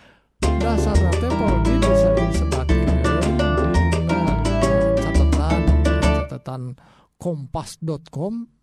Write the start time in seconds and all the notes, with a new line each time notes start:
0.42 D2 D3 A3 C4 F4, high bongo, maracas
0.60 D4, maracas
0.78 D3 A3 C4 F4, high bongo, maracas
0.94 E2 A#4, high bongo, maracas
1.12 D5, muted nylon-string guitar stroke, high bongo, maracas
1.30 G3 D4 E4 A#4, high bongo, maracas
1.47 A1 D3 G3 D4 E4, high bongo, low bongo, maracas
1.65 G3 D4 E4, high bongo, maracas
1.82 E3 G3 C#4 E4, high bongo, maracas
2.01 maracas
2.17 E3 G3 C#4 E4 G4, high bongo, maracas
2.34 D2 D5, high bongo, maracas
2.52 muted nylon-string guitar stroke, high bongo, maracas
2.69 C2 F3 A3 D4 E4 A4, high bongo, maracas
2.86 D2 F3 A3 D4 E4, high bongo, low bongo, maracas
3.04 F3 A3 D4 E4, high bongo, maracas
3.21 D3 A3 C4 F4, high bongo, maracas
3.39 D4, maracas
3.57 D3 A3 C4 F4, high bongo, maracas
3.74 E2 A#4, high bongo, maracas
3.92 D5, muted nylon-string guitar stroke, high bongo, maracas
4.09 G3 D4 E4 A#4, high bongo, maracas
4.27 A1 D3 G3 D4 E4, high bongo, low bongo, maracas
4.45 G3 D4 E4, high bongo, maracas
4.61 E3 G3 C#4 E4, high bongo, maracas
4.81 maracas
4.97 E3 G3 C#4 E4 G4, high bongo, maracas
5.14 D2 D5, low bongo, maracas
5.32 muted nylon-string guitar stroke, low bongo, maracas
5.50 F3 A3 D4 E4 A4, low bongo, maracas
5.67 D2 F3 A3 D4 E4, low bongo, maracas
5.85 F3 A3 D4 E4, low bongo, maracas
6.02 D2 D3 F3 A3 D4 E4 A4 D5, low bongo, maracas